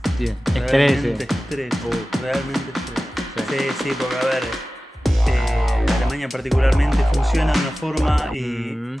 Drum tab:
CC |----------------|----------------|----------------|x---------------|
HH |x-x-x-x-x--xx-x-|x-x-x-x-x--xx-x-|x-x-x-x-x--x----|x-x-x-x-x-x-x-x-|
CP |----------------|----------------|----------------|--------x-------|
SD |o---o---o---o---|o-o-o-o-o-o-o-o-|oooooooooooo----|--------o-------|
BD |o---o---o---o---|o---o---o---o---|o---o---o-------|o-o-----------o-|

CC |----------------|
HH |x-x-x-x-x-x-x-x-|
CP |--------x-------|
SD |--o-----o-------|
BD |o------------o--|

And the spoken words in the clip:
Estrés. Realmente estrés. Uh. Realmente estrés. Sí. Sí, sí, porque a ver, eh, Alemania particularmente funciona de una forma y Mm.